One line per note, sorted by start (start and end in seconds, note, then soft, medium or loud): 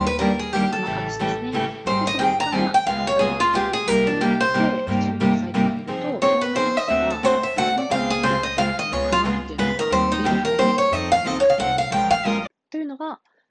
0.00 0.65 D#2 medium
0.07 0.18 B4 medium
0.19 0.30 D#3 medium
0.19 0.30 G3 loud
0.19 0.30 A#3 loud
0.19 0.30 D4 medium
0.19 0.30 G4 loud
0.19 0.38 A#4 medium
0.39 0.53 G#4 medium
0.53 0.63 D#3 medium
0.53 0.63 G3 medium
0.53 0.64 A#3 medium
0.53 0.64 D4 medium
0.53 0.72 G4 medium
0.53 0.64 G4 medium
0.73 1.49 A4 medium
0.85 1.66 A1 medium
0.85 1.06 C#3 medium
0.85 1.06 E3 medium
0.85 1.06 G3 medium
0.85 1.07 A3 medium
0.85 1.06 C#4 medium
0.85 1.06 E4 medium
0.85 1.07 G4 medium
0.85 1.07 A4 medium
1.19 1.30 C#3 medium
1.19 1.30 E3 medium
1.19 1.30 G3 loud
1.19 1.31 A3 medium
1.19 1.30 C#4 medium
1.19 1.31 E4 medium
1.19 1.31 G4 medium
1.19 1.31 A4 medium
1.52 1.64 C#3 medium
1.52 1.63 E3 medium
1.52 1.64 G3 medium
1.52 1.64 A3 loud
1.52 1.64 C#4 medium
1.52 1.64 E4 medium
1.52 1.64 G4 loud
1.52 1.64 A4 medium
1.85 2.66 G#1 medium
1.85 2.06 D#3 medium
1.85 2.06 G3 medium
1.85 2.07 C4 medium
1.85 2.07 D#4 medium
1.85 2.07 G#4 medium
1.85 2.06 C5 medium
2.07 2.18 D#5 loud
2.19 2.31 D#3 medium
2.19 2.31 G3 medium
2.19 2.31 C4 medium
2.19 2.31 D#4 loud
2.19 2.31 G#4 medium
2.19 2.39 G5 medium
2.40 2.54 A#5 loud
2.54 2.64 D#3 medium
2.54 2.65 G3 medium
2.54 2.65 C4 loud
2.54 2.65 D#4 medium
2.54 2.65 G#4 loud
2.54 2.73 G#5 medium
2.74 2.86 G5 medium
2.86 3.67 C#2 medium
2.86 3.07 C#3 medium
2.86 3.07 G#3 medium
2.86 3.07 B3 medium
2.86 3.08 F4 medium
2.86 3.08 G#4 medium
2.86 3.06 F5 medium
3.07 3.20 C#5 loud
3.19 3.31 C#3 loud
3.19 3.31 G#3 loud
3.19 3.31 B3 loud
3.19 3.31 F4 loud
3.19 3.39 G#4 medium
3.19 3.31 G#4 loud
3.40 3.53 F4 medium
3.54 3.65 C#3 medium
3.54 3.65 G#3 medium
3.54 3.65 B3 medium
3.54 3.65 F4 medium
3.54 3.73 G4 medium
3.54 3.65 G#4 loud
3.73 3.88 G#4 medium
3.86 4.67 C2 medium
3.86 4.07 C3 medium
3.86 4.07 G3 medium
3.86 4.08 A#3 medium
3.86 4.08 D#4 medium
3.86 4.08 G4 medium
3.86 4.07 A#4 medium
4.07 4.20 D4 medium
4.21 4.31 C3 loud
4.21 4.32 G3 medium
4.21 4.32 A#3 loud
4.21 4.32 D#4 loud
4.21 4.40 G4 medium
4.21 4.32 G4 loud
4.41 4.84 C5 loud
4.54 4.65 C3 medium
4.54 4.65 G3 medium
4.54 4.65 A#3 loud
4.54 4.65 D#4 loud
4.54 4.66 G4 medium
4.86 5.68 G2 medium
4.86 5.08 C3 medium
4.86 5.08 G3 medium
4.86 5.08 A#3 medium
4.86 5.08 D#4 medium
4.86 5.08 G4 medium
5.20 5.31 C3 medium
5.20 5.32 G3 loud
5.20 5.32 A#3 loud
5.20 5.32 D#4 loud
5.20 5.32 G4 loud
5.55 5.66 C3 medium
5.55 5.66 G3 loud
5.55 5.66 A#3 loud
5.55 5.66 D#4 medium
5.55 5.66 G4 loud
5.88 6.69 F1 medium
5.88 6.08 F3 medium
5.88 6.09 C4 medium
5.88 6.09 D#4 medium
5.88 6.09 G#4 medium
6.22 6.33 F3 medium
6.22 6.33 C4 medium
6.22 6.33 D#4 medium
6.22 6.33 G#4 medium
6.22 6.41 C#5 medium
6.41 6.55 B4 medium
6.55 6.66 F3 medium
6.55 6.67 C4 medium
6.55 6.67 D#4 loud
6.55 6.67 G#4 medium
6.55 6.77 C5 medium
6.77 6.89 D#5 medium
6.89 7.70 D2 medium
6.89 7.09 D3 medium
6.89 7.09 A3 medium
6.89 7.10 C4 medium
6.89 7.10 F#4 medium
6.89 7.10 A4 medium
6.89 7.08 E5 medium
7.10 7.25 A4 medium
7.23 7.34 D3 medium
7.23 7.34 A3 medium
7.23 7.34 C4 loud
7.23 7.35 F#4 loud
7.23 7.35 A4 loud
7.23 7.43 C5 medium
7.43 7.56 E5 medium
7.57 7.68 D3 medium
7.57 7.68 A3 medium
7.57 7.68 C4 medium
7.57 7.68 F#4 medium
7.57 7.68 A4 medium
7.57 7.77 F#5 loud
7.78 7.90 D5 soft
7.90 8.71 C#2 medium
7.90 8.11 C#3 medium
7.90 8.11 G#3 medium
7.90 8.11 C4 medium
7.90 8.11 F4 medium
7.90 8.12 G#4 medium
7.90 8.10 F5 loud
8.10 8.23 G#4 medium
8.23 8.35 C#3 loud
8.23 8.35 G#3 loud
8.23 8.35 C4 loud
8.23 8.35 F4 loud
8.23 8.35 G#4 loud
8.23 8.43 C5 medium
8.43 8.57 D#5 loud
8.57 8.68 C#3 medium
8.57 8.68 G#3 medium
8.57 8.68 C4 medium
8.57 8.68 F4 loud
8.57 8.69 G#4 medium
8.57 8.77 F5 loud
8.79 8.93 D#5 medium
8.91 9.71 C#2 medium
8.91 9.11 C#3 medium
8.91 9.12 G#3 medium
8.91 9.12 B3 medium
8.91 9.12 F4 medium
8.91 9.12 G#4 medium
8.91 9.11 C#5 medium
9.12 9.20 F4 loud
9.25 9.35 C#3 medium
9.25 9.36 G#3 loud
9.25 9.36 B3 loud
9.25 9.36 F4 loud
9.25 9.36 G#4 loud
9.58 9.69 C#3 medium
9.58 9.69 G#3 medium
9.58 9.69 B3 medium
9.58 9.69 F4 medium
9.58 9.70 G#4 loud
9.58 9.78 B4 medium
9.79 9.92 A#4 medium
9.91 10.71 D#2 medium
9.91 10.12 D#3 medium
9.91 10.12 G3 medium
9.91 10.12 A#3 medium
9.91 10.12 C4 medium
9.91 10.12 D#4 medium
9.91 10.12 G4 medium
9.91 10.11 C5 loud
9.91 10.13 C5 medium
10.12 10.25 D#4 medium
10.25 10.36 D#3 medium
10.25 10.36 G3 medium
10.25 10.36 A#3 loud
10.25 10.36 C4 loud
10.25 10.36 D#4 medium
10.25 10.44 G4 medium
10.25 10.36 G4 loud
10.25 10.37 C5 medium
10.45 10.58 A#4 medium
10.58 10.69 D#3 medium
10.58 10.69 G3 medium
10.58 10.70 A#3 medium
10.58 10.69 C4 medium
10.58 10.70 D#4 medium
10.58 10.70 G4 medium
10.58 10.78 C5 medium
10.58 10.70 C5 loud
10.78 10.93 C#5 medium
10.91 11.18 F2 medium
10.91 11.12 F3 medium
10.91 11.12 C4 medium
10.91 11.13 D#4 medium
10.91 11.13 A4 medium
10.91 11.11 D#5 medium
11.12 11.27 F5 loud
11.25 11.54 C#2 medium
11.25 11.36 F3 medium
11.25 11.36 C4 medium
11.25 11.36 D#4 medium
11.25 11.37 A4 loud
11.25 11.37 D#5 medium
11.40 11.49 C#5 medium
11.50 11.59 F5 medium
11.58 11.86 C2 medium
11.58 11.70 F3 medium
11.58 11.70 C4 loud
11.58 11.70 D#4 medium
11.58 11.70 A4 loud
11.58 11.78 F#5 loud
11.78 11.91 F5 medium
11.90 12.47 A#1 medium
11.90 12.13 F3 medium
11.90 12.13 G#3 medium
11.90 12.13 C#4 medium
11.90 12.13 F4 medium
11.90 12.13 A#4 medium
11.90 12.10 G5 medium
12.11 12.26 F5 loud
12.25 12.36 F3 loud
12.25 12.36 G#3 medium
12.25 12.36 C#4 medium
12.25 12.36 F4 loud
12.25 12.37 A#4 loud
12.25 12.46 D#5 medium